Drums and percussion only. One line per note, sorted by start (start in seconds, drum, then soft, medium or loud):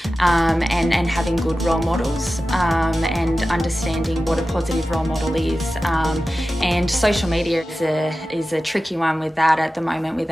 0.04 kick loud
0.04 closed hi-hat medium
0.04 tambourine medium
0.16 closed hi-hat medium
0.27 open hi-hat loud
0.27 mid tom medium
0.27 tambourine medium
0.38 closed hi-hat medium
0.38 closed hi-hat soft
0.49 kick loud
0.49 snare loud
0.49 closed hi-hat medium
0.49 mid tom medium
0.49 tambourine medium
0.60 closed hi-hat medium
0.60 mid tom medium
0.71 open hi-hat medium
0.71 tambourine medium
0.83 snare soft
0.83 closed hi-hat medium
0.93 kick loud
0.93 closed hi-hat medium
0.93 tambourine medium
1.05 closed hi-hat medium
1.16 open hi-hat loud
1.16 tambourine medium
1.27 closed hi-hat medium
1.38 kick loud
1.38 snare loud
1.38 closed hi-hat medium
1.38 tambourine medium
1.49 closed hi-hat medium
1.49 mid tom medium
1.60 open hi-hat medium
1.60 tambourine medium
1.71 closed hi-hat medium
1.82 kick loud
1.82 closed hi-hat medium
1.82 open hi-hat medium
1.94 snare medium
1.94 closed hi-hat medium
2.04 open hi-hat loud
2.04 mid tom medium
2.04 tambourine medium
2.16 closed hi-hat medium
2.27 kick loud
2.27 snare loud
2.27 closed hi-hat medium
2.27 mid tom medium
2.27 tambourine medium
2.38 closed hi-hat medium
2.38 mid tom medium
2.49 open hi-hat medium
2.49 tambourine medium
2.60 snare soft
2.60 closed hi-hat medium
2.71 kick loud
2.71 closed hi-hat medium
2.71 tambourine medium
2.83 closed hi-hat medium
2.93 snare medium
2.93 open hi-hat loud
2.93 tambourine medium
3.05 closed hi-hat medium
3.15 kick loud
3.15 snare loud
3.15 closed hi-hat medium
3.15 tambourine medium
3.27 closed hi-hat medium
3.27 mid tom medium
3.38 snare soft
3.38 open hi-hat loud
3.38 tambourine medium
3.49 snare soft
3.49 closed hi-hat medium
3.60 kick loud
3.60 closed hi-hat medium
3.60 tambourine medium
3.71 closed hi-hat medium
3.82 open hi-hat loud
3.82 mid tom loud
3.82 tambourine medium
3.94 closed hi-hat medium
3.94 closed hi-hat soft
4.04 kick loud
4.04 snare loud
4.04 closed hi-hat medium
4.04 mid tom medium
4.04 tambourine medium
4.16 closed hi-hat medium
4.16 mid tom loud
4.27 open hi-hat loud
4.27 tambourine medium
4.38 snare soft
4.38 closed hi-hat medium
4.49 kick loud
4.49 closed hi-hat medium
4.49 tambourine medium
4.60 closed hi-hat medium
4.71 open hi-hat loud
4.71 tambourine medium
4.83 closed hi-hat medium
4.93 kick loud
4.93 snare loud
4.93 closed hi-hat medium
4.93 tambourine medium
5.05 closed hi-hat medium
5.05 mid tom medium
5.16 open hi-hat loud
5.16 tambourine medium
5.27 closed hi-hat medium
5.38 kick loud
5.38 closed hi-hat medium
5.38 open hi-hat medium
5.49 snare medium
5.49 closed hi-hat medium
5.60 open hi-hat loud
5.60 mid tom loud
5.60 tambourine medium
5.72 closed hi-hat medium
5.82 kick loud
5.82 snare loud
5.82 closed hi-hat medium
5.82 mid tom medium
5.82 tambourine medium
5.94 closed hi-hat medium
5.94 mid tom medium
6.04 open hi-hat loud
6.04 tambourine medium
6.16 snare medium
6.16 closed hi-hat medium
6.16 mid tom medium
6.27 kick loud
6.27 closed hi-hat medium
6.27 tambourine medium
6.38 closed hi-hat medium
6.49 snare medium
6.49 open hi-hat loud
6.49 tambourine medium
6.61 closed hi-hat medium
6.71 kick loud
6.71 snare loud
6.71 closed hi-hat medium
6.71 tambourine medium
6.83 closed hi-hat medium
6.83 mid tom medium
6.93 snare soft
6.93 open hi-hat loud
6.93 tambourine medium
7.05 snare soft
7.05 closed hi-hat medium
7.16 kick loud
7.16 crash medium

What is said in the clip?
um, and and having good role models um, and understanding what a positive role model is. Um, and social media is a is a tricky one with that at the moment with